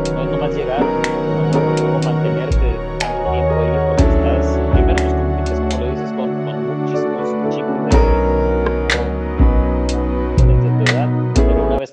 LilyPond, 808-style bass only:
\new Staff \with { instrumentName = "808-style bass" } { \clef bass \time 4/4 \key b \major \tempo 4 = 61 dis,,2~ dis,,8 dis,,8. dis,8. | d,8. d,4~ d,16 r2 | b,,4 cis,8 b,,4 b,4 a,,8 | }